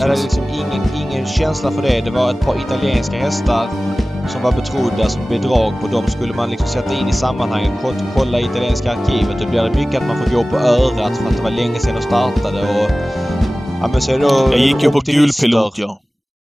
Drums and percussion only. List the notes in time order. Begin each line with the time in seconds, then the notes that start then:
0.06 open hi-hat, low conga
0.32 kick, closed hi-hat, muted conga
0.59 open hi-hat, muted conga
0.73 high conga
0.84 kick, snare, closed hi-hat, muted conga
0.99 high conga
1.11 open hi-hat, muted conga, low conga
1.37 kick, closed hi-hat, muted conga
1.52 high conga
1.63 open hi-hat, muted conga, high conga
1.78 high conga
1.89 kick, snare, closed hi-hat, muted conga
2.04 high conga
2.15 open hi-hat, muted conga, low conga
2.41 kick, closed hi-hat
2.68 open hi-hat, muted conga
2.82 high conga
2.94 kick, snare, closed hi-hat, muted conga
3.07 high conga
3.20 open hi-hat, low conga
3.46 kick, closed hi-hat
3.61 high conga
3.72 open hi-hat, muted conga, high conga
3.87 high conga
3.98 kick, snare, closed hi-hat, muted conga
4.14 high conga
4.24 open hi-hat, low conga
4.51 kick, closed hi-hat
4.77 open hi-hat, muted conga
4.92 high conga
5.03 kick, snare, closed hi-hat, muted conga
5.18 high conga
5.29 open hi-hat, low conga
5.55 kick, closed hi-hat, muted conga
5.70 high conga
5.82 open hi-hat, high conga
5.96 high conga
6.07 kick, snare, closed hi-hat
6.23 high conga
6.34 open hi-hat, muted conga, low conga
6.59 kick, closed hi-hat, muted conga
6.86 open hi-hat, muted conga
7.01 high conga
7.12 kick, snare, closed hi-hat
7.26 high conga
7.38 open hi-hat, muted conga, low conga
7.64 kick, closed hi-hat, muted conga
7.90 open hi-hat, muted conga, high conga
8.05 high conga
8.17 kick, snare, closed hi-hat, muted conga
8.32 high conga
8.42 open hi-hat, muted conga, low conga
8.69 kick, closed hi-hat, muted conga
8.95 open hi-hat, muted conga
9.10 high conga
9.21 kick, snare, closed hi-hat
9.36 high conga
9.47 open hi-hat, muted conga, low conga
9.74 kick, closed hi-hat, muted conga
10.01 open hi-hat, muted conga, high conga
10.15 high conga
10.26 kick, snare, closed hi-hat
10.42 high conga
10.52 open hi-hat, low conga
10.78 kick, closed hi-hat, muted conga
11.04 open hi-hat
11.20 high conga
11.31 kick, snare, closed hi-hat
11.45 high conga
11.56 open hi-hat, muted conga, low conga
11.83 kick, closed hi-hat
12.10 open hi-hat, muted conga, high conga
12.25 high conga
12.36 kick, snare, closed hi-hat, muted conga
12.51 high conga
12.61 open hi-hat, low conga
12.88 kick, closed hi-hat, muted conga
13.16 open hi-hat
13.29 high conga
13.41 kick, snare, closed hi-hat
13.55 high conga
13.67 open hi-hat, muted conga, low conga
13.94 kick, closed hi-hat
14.20 open hi-hat, high conga
14.35 high conga
14.46 kick, snare, closed hi-hat
14.62 high conga
14.72 open hi-hat, low conga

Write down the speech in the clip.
är det liksom ingen, ingen känsla för det? Det var ett par italienska hästar som var betrodda, som blev drag på. De skulle man liksom sätta in i sammanhanget, ko- kolla i italienska arkivet. Då blir det mycket att man får gå på örat för att det var länge sedan de startade och... Mm. Ja men så är det då Jag gick ju på gul pilot, ja.